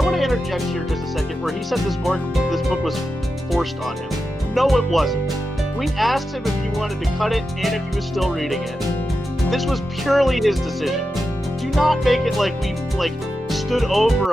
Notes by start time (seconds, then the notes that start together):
Already playing: C4 F4 G4 C5
0.00 F1 F3 G3 C4 F4 G4 C5, kick, shaker
0.29 F3 C4 F4 G4 C5, kick, shaker
0.44 F1, shaker
0.58 F3 C4 F4 G4, snare, shaker
0.70 B4
0.87 F1 F4 A4, kick, shaker
1.02 C4 F4 G4
1.17 F3 C4 F4 G4, kick, shaker
1.32 C4 F4 G4
1.46 F3 G3 C4 F4 G4 C5, shaker
1.62 shaker
1.75 A1 F3 C4 F4 G4, snare, shaker
2.04 F1 F3 G3 C4 F4 G4 C5, shaker
2.19 C4 F4 G4
2.34 E1 E3 G3 C4 D4 E4 G4 C5, kick, shaker
2.63 G3 C4 D4 G4 C5, kick, shaker
2.78 E1
2.93 E3 G3 C4 D4 G4, snare, shaker
3.23 E1 D4, kick, shaker
3.37 C4 D4 G4, shaker
3.51 G3 C4 D4 G4, kick, shaker
3.67 C4 D4 G4, snare
3.80 G3 C4 D4 E4 G4 A4 C5, shaker
3.85 D4 G4
3.96 shaker
4.11 G1 E3 G3 C4 D4 G4, snare, shaker
4.39 F1 G3 C4 D4 E4 C5, kick, shaker
4.44 G4
4.55 C4 D4 G4
4.69 G1 G2 D3 G3 B3 D4 B4, kick, shaker
4.73 G4
4.98 G3 B3 D4, kick, shaker
5.02 D4 G4 B4
5.14 G1
5.29 G2 D3 G3 B3 D4 G4, snare, shaker
5.57 G1 D4 D5, kick, shaker
5.73 G3 B3 D4 G4
5.86 G3 B3 D4 G4, kick, shaker
6.01 G3 B3 D4 G4, snare
6.16 G3 B3 D4 G4 B4, shaker
6.45 B1 G2 D3 G3 B3 D4 G4, snare, shaker
6.74 G1 G3 B3 D4 F4, shaker
6.78 G4
6.90 B3 D4 G4, shaker
6.94 G3
7.03 F1 F3 G3 C4 F4 C5, kick, shaker
7.07 F4 G4 F5
7.33 F3 C4 F4 G4, kick, shaker
7.49 F1, shaker
7.63 F3 C4 F4 G4 E5, snare, shaker
7.92 F1 F4, kick, shaker
8.08 C4 F4 G4
8.22 F3 C4 F4 G4 D5, kick, shaker
8.36 C4 F4 G4
8.50 F3 G3 C4 F4 G4 C5, shaker
8.66 shaker
8.80 A1 F3 C4 F4 G4, snare, shaker
8.91 B4
9.09 G1 F3 G3 C4 F4 G4 C5, kick, shaker
9.24 C4 F4 G4, shaker
9.38 F1 F3 G3 C4 F4 G4 B4, kick, shaker
9.47 C5
9.68 F3 C4 F4, kick, shaker
9.72 G4
9.83 F1
9.97 F3 C4 F4 G4, snare, shaker
10.25 F1 F4 B4, kick, shaker
10.41 C4 F4 G4, shaker
10.56 F3 C4 F4 G4 C5, kick, shaker
10.69 C4 F4 G4, snare
10.84 F3 G3 C4 F4 G4 C5 D5, shaker
11.14 A1 F3 C4 F4 G4, snare, shaker
11.44 F1 F3 G3 C4 F4 G4 C5, shaker
11.58 C4 F4 G4, shaker
11.73 E1 E3 G3 C4 D4 E4 G4 C5, kick, shaker
11.77 C5
12.01 G3 C4 D4 G4, kick, shaker
12.05 C5
12.18 E1
12.30 E3 G3 C4 D4 G4, snare, shaker
12.61 E1 D4, kick, shaker
12.74 C4 D4 G4, shaker
12.88 G3 C4 D4, kick, shaker
12.92 G4
13.03 C4 D4 G4, snare
13.19 G3 C4 D4 E4 G4 A4, shaker
13.23 C5
13.48 G1 E3 G3 C4 D4 G4, snare, shaker
13.65 D4
13.78 F1 G3 C4 D4 E4 G4 C5, kick, shaker
13.94 C4 D4 G4, shaker
14.08 G1 G2 D3 G3 B3 D4 G4 B4, kick, shaker